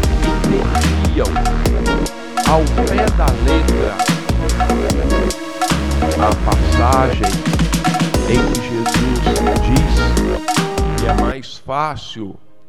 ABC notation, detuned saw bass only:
X:1
M:4/4
L:1/16
Q:"Swing 16ths" 1/4=148
K:G#m
V:1 name="Detuned saw bass" clef=bass
C,, E,,,3 z2 A,,, D,,4 D,,2 D,,,3 | z8 A,,,3 z3 G,,,2- | G,,, B,,,3 z6 A,,,4 z2 | z8 C,,3 z3 B,,,2- |
B,,, D,,3 z12 | z8 G,,,3 z3 D,,,2- | D,,, A,,,3 z6 G,,,4 z2 |]